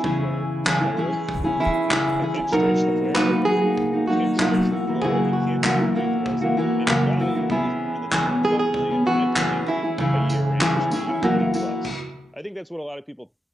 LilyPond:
<<
  \new Staff \with { instrumentName = "Nylon-string guitar" } { \time 4/4 \key cis \dorian \tempo 4 = 96 e'4. r4 e'4. | ais'4 b'8 gis'4 fis'8 fis'4 | gis'8 fis'4. r2 | e'4. gis'16 gis'8. fis'4 e'8~ |
e'2.~ e'8 r8 | }
  \new Staff \with { instrumentName = "Steel-string acoustic guitar" } { \time 4/4 \key cis \dorian <cis e cis' e' gis'>4 <cis e cis' e' gis'>16 <cis' e' gis'>16 <e cis' e' gis'>8. <cis' e' gis'>16 <e cis' e' gis'>8 <cis e cis' e' gis'>8 <e cis' e' gis'>16 <cis' e' gis'>16 | <b, fis ais dis' fis'>4 <b, fis ais dis' fis'>16 <ais dis' fis'>16 <fis ais dis' fis'>16 <ais dis' fis'>8 <ais dis' fis'>16 <fis ais dis' fis'>8 <b, fis ais dis' fis'>8 <e ais e' fis'>16 <e ais e' fis'>16 | <fis, cis e ais e' fis'>4 <fis, cis e ais e' fis'>16 <e ais e' fis'>16 <e ais e' fis'>8. <e ais e' fis'>16 <e ais e' fis'>8 <fis, cis e ais e' fis'>8 <e ais e' fis'>16 <e ais e' fis'>16 | <e b cis' gis'>4 <e b cis' gis'>16 <b cis' gis'>16 <e b cis' gis'>8. <b cis' gis'>16 <e b cis' gis'>8 <e b cis' gis'>8 <e cis' e' gis'>16 <cis' e' gis'>16 |
<cis e cis' e' gis'>4 <cis e cis' e' gis'>16 <cis' e' gis'>16 <e cis' e' gis'>16 <cis' e' gis'>16 <fis, cis e ais e' fis'>16 <e ais e' fis'>16 <e ais e' fis'>8 r4 | }
  \new DrumStaff \with { instrumentName = "Drums" } \drummode { \time 4/4 bd4 <hc bd>4 bd4 <hc bd>4 | bd4 <hc bd>4 bd4 <hc bd>4 | bd4 <hc bd>4 bd4 <hc bd>4 | bd4 <hc bd>4 bd4 <hc bd>4 |
bd8 tamb8 <hc bd>8 tamb8 bd8 tamb8 <cymc bd>4 | }
>>